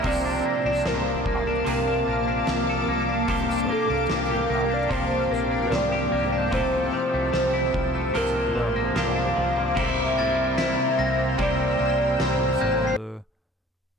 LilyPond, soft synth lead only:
\new Staff \with { instrumentName = "Soft synth lead" } { \time 4/4 \key c \mixolydian \tempo 4 = 74 d''8. d''16 bes'2~ bes'8 r8 | r8 a'8 bes'8. d''16 c''8 bes'8 d''4 | c''2 bes'4 f''4 | e''2 d''4 c''4 | }